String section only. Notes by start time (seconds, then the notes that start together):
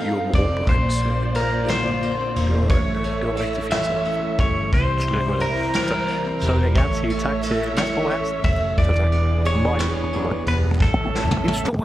Already playing: F3 C4 D#4 A4
0.67 A#3 F4 C5 D5
2.71 A3 A4 C#5 E5
4.73 C3 G3 E4 C5
6.75 A3 A4 C#5 E5
8.78 E3 B3 D4 G#4
10.81 A3 A4 C#5 E5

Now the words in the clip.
i Åben Rå på hans øh, hjemmebane. Det var, det, var en, øh, det var en rigtig fin sejr for. Tillykke med den. Tak. Så vil jeg gerne sige tak til Mads Bro Hansen. Selv tak. Moin. Moin. En stor